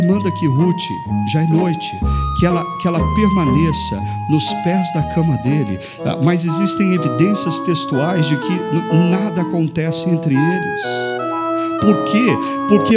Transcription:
Already playing: D#5
0.13 G#2 B5
0.59 G#3 F4 D5 A#5
1.09 G#2 G#5
1.56 G#3 D#4 C5 G#5
2.04 C#2 D#6
2.51 F3 F4 A#4 C#6
2.98 D#2 G#3 D#4 C5 C6
3.47 D#2 G3 D#4 C#5
3.71 A#5
3.97 G#2 G#5
4.48 G#3 D#4 F5
4.98 D#2 D#5
5.48 G#3 D#4 C#5
5.98 E3
6.46 E4 E5 G#5
6.96 B2 D#4 D#5
7.33 C#4 C#5
7.45 E4 G#5
7.93 E3 B3 B4
8.42 A3 D#4 A4 B5
8.49 G#4
8.55 A4
8.90 E3
9.38 D#4 B5
9.87 E3
10.34 E4 G#4 G#5
10.83 B2 F#4 F#5
11.19 E4 E5
11.31 E4 G#5
11.78 C#3 D#4 D#5
12.27 C#4 E4 C#5 G#5
12.77 G#2

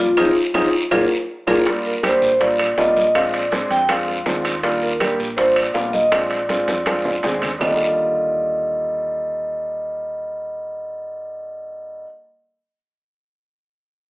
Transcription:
Already playing: F1
0.00 F4
0.17 F2 C4 D#4 F4 G#4, low bongo, high conga, high timbale, long guiro, claves, maracas
0.54 F2 C4 D#4 F4 G#4, low bongo, high conga, high timbale, long guiro, claves, maracas
0.91 A#1 A#3 D4 F4 G#4 A#4, low bongo, high conga, high timbale, long guiro, claves, maracas
1.47 A#1 A#3 D4 F4 G#4 A#4, low bongo, high conga, high timbale, long guiro, claves, maracas
1.66 G3 A#3 D4 F4, high bongo, high timbale, long guiro, maracas
1.85 A#4, high conga, maracas
2.03 G3 A#3 D4 G4 C5, high bongo, high conga, high timbale, short guiro, claves, maracas
2.22 A#1, high bongo, high conga, short guiro, maracas
2.40 G3 A#3 D4 F4 D5, high bongo, high conga, high timbale, long guiro, maracas
2.59 high bongo, high conga, high timbale, claves
2.77 A#1 G3 A#3 D4 F4 D#5, high bongo, low bongo, high conga, low timbale, short guiro, maracas
2.96 high bongo, high conga, short guiro, maracas
3.15 G#3 C4 D4 F4 F5, high bongo, high conga, high timbale, long guiro, claves, maracas
3.33 D5, high conga, high timbale, maracas
3.51 G#3 C4 D4 G#4, high bongo, high conga, high timbale, short guiro, maracas
3.70 F2 G5, high bongo, high conga, high timbale, short guiro, maracas
3.89 G#3 C4 D4 F4 F5, high bongo, high conga, high timbale, long guiro, claves, maracas
4.08 high bongo, high conga
4.26 D#2 G#3 C4 D4 F4, high bongo, low bongo, high conga, high timbale, low timbale, short guiro, maracas
4.45 high bongo, high conga, high timbale, short guiro, claves, maracas
4.63 G3 A#3 D4 F4, high bongo, high conga, high timbale, long guiro, maracas
4.82 A#4, high conga, maracas
5.00 G3 A#3 D4 G4, high bongo, high conga, high timbale, short guiro, claves, maracas
5.19 A#1, high bongo, high conga, short guiro, maracas
5.37 G3 A#3 D4 F4 C5, high bongo, high conga, high timbale, long guiro, maracas
5.56 D5, high bongo, high conga, high timbale, claves, maracas
5.74 A#1 G3 A#3 D4 F4 F5, high bongo, low bongo, high conga, low timbale, short guiro, maracas
5.93 D#5, high bongo, high conga, short guiro, maracas
6.12 G#3 C4 D4 F4 D5, high bongo, high conga, high timbale, long guiro, claves, maracas
6.31 high conga, high timbale
6.49 G#3 C4 D4 F4, high bongo, high conga, high timbale, short guiro, maracas
6.68 F2, high bongo, high conga, high timbale, short guiro, maracas
6.86 G#3 C4 D4 F4, high bongo, high conga, high timbale, long guiro, claves, maracas
7.05 low conga, maracas
7.23 D#2 G#3 C4 D4 G#4, low bongo, low conga, high timbale, low timbale, short guiro, maracas
7.42 low bongo, low conga, high timbale, short guiro, claves, maracas
7.59 D#2 D3 G3 A#3 D#5, low bongo, low conga, low timbale, long guiro, claves, maracas
7.63 F4

